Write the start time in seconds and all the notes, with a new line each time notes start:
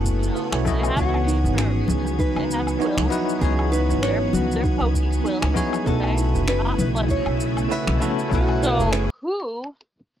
Already playing: F#1 C#3 A3 B3 C#4 E4 F#4 A4 B4 G#5
0.05 kick, shaker
0.23 shaker
0.35 B4, shaker
0.51 B1 A3 C#4 E4 F#4 C#5, finger snap, low woodblock
0.65 A3 C#4 E4 F#4 D#5, kick, high conga, shaker
0.83 low woodblock, shaker
0.94 C#2 E3 F#3 B3 F#4, kick, shaker
0.98 F#4 C#5
1.14 low woodblock
1.27 D#4, shaker
1.44 G#1, shaker
1.57 C#4 G#4, finger snap, shaker
1.88 C#2, high conga, shaker
2.07 shaker
2.19 D#4 B4, kick, shaker
2.36 C#2, low woodblock
2.51 shaker
2.67 low woodblock, shaker
2.79 B3 D#4 E4 F#4 C#5, shaker
2.97 C#2, finger snap, high conga
3.09 B3 D#4 E4 F#4 B4, shaker
3.29 shaker
3.39 C#2 E3 B3 D#4 G#4, kick, shaker
3.43 F#4 C#5
3.59 low woodblock
3.72 D#4 B4, shaker
3.89 G#1, shaker
4.02 C#4 C#5, finger snap, shaker
4.33 C#2 F#4, high conga, shaker
4.51 shaker
4.64 D#4, kick, shaker
4.81 C#2
4.94 kick, shaker
5.13 shaker
5.25 D#4, shaker
5.42 C#2, finger snap, low woodblock
5.54 B3 D#4 E4 F#4 G#4 C#5, kick, high conga, shaker
5.73 low woodblock, shaker
5.83 B1 C#3 A3 B3 C#4 E4 A4, kick, shaker
5.88 F#4 B4
6.03 low woodblock
6.17 E4, shaker
6.34 F#1, shaker
6.47 C#4 B4, finger snap, shaker
6.78 B1 B4, high conga, shaker
6.96 shaker
7.09 E4 C#5, kick, shaker
7.26 B1, low woodblock
7.40 shaker
7.57 low woodblock, shaker
7.69 A3 C#4 E4 F#4 B4 E5, shaker
7.87 B1, finger snap, high conga
7.99 A3 C#4 E4 F#4 A4, shaker
8.19 shaker
8.28 B1 A3 B3 C#4 E4, kick
8.32 F#4 B4, shaker
8.49 low woodblock
8.62 E4, shaker
8.79 F#1 G#4, shaker
8.93 C#4, finger snap, shaker